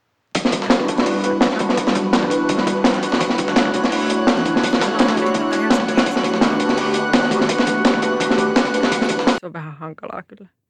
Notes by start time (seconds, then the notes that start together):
0.35 G3 D4 E4 F#4 B4 F#5 F#6, kick, closed hi-hat
0.45 snare
0.52 kick, closed hi-hat
0.62 snare
0.70 snare, closed hi-hat
0.80 kick
0.88 kick, closed hi-hat
0.98 snare, closed hi-hat
1.06 closed hi-hat, open hi-hat
1.24 closed hi-hat
1.41 snare, closed hi-hat
1.51 snare, closed hi-hat
1.59 kick, closed hi-hat
1.69 snare
1.77 G3 D4 E4 F#4 B4, kick, closed hi-hat
1.87 snare
1.95 kick, closed hi-hat
2.13 snare, closed hi-hat
2.23 kick
2.30 kick, closed hi-hat
2.49 kick, closed hi-hat
2.58 snare
2.67 kick, closed hi-hat
2.84 snare, closed hi-hat
2.93 snare, closed hi-hat
3.03 closed hi-hat
3.12 snare
3.20 A3 D4 E4 F#4 C#5, kick, closed hi-hat
3.29 snare
3.38 kick, closed hi-hat
3.48 snare
3.56 snare, closed hi-hat
3.65 kick
3.74 kick, closed hi-hat
3.84 snare, closed hi-hat
3.92 closed hi-hat, open hi-hat
4.09 closed hi-hat
4.27 snare, closed hi-hat
4.37 snare, closed hi-hat
4.46 kick, closed hi-hat
4.56 snare
4.63 A3 D4 E4 F#4 C#5, kick, closed hi-hat
4.73 snare
4.81 kick, snare, closed hi-hat
4.99 snare, closed hi-hat
5.08 kick, snare, closed hi-hat
5.17 kick, closed hi-hat
5.26 closed hi-hat
5.34 kick, closed hi-hat
5.53 closed hi-hat
5.70 snare, closed hi-hat
5.80 kick, snare
5.88 kick, closed hi-hat
5.97 snare, closed hi-hat
6.06 A3 D4 F#4 G4 B4, kick, closed hi-hat
6.16 snare
6.24 kick, closed hi-hat
6.34 snare
6.41 snare, closed hi-hat
6.50 kick
6.60 kick, closed hi-hat
6.69 snare, closed hi-hat
6.77 closed hi-hat, open hi-hat
6.94 closed hi-hat
6.96 closed hi-hat
7.13 snare, closed hi-hat
7.23 snare, closed hi-hat
7.31 kick, closed hi-hat
7.41 snare
7.49 A3 D4 F#4 G4 B4, kick, closed hi-hat
7.58 snare
7.67 kick, closed hi-hat
7.85 snare, closed hi-hat
7.94 kick
8.02 kick, closed hi-hat
8.20 kick, closed hi-hat
8.30 snare
8.38 kick, closed hi-hat
8.56 snare, closed hi-hat
8.65 snare, closed hi-hat
8.74 closed hi-hat
8.83 snare
8.92 G3 C#4 E4 F#4 B4, kick, closed hi-hat
9.01 snare
9.09 kick, closed hi-hat
9.19 snare
9.27 snare, closed hi-hat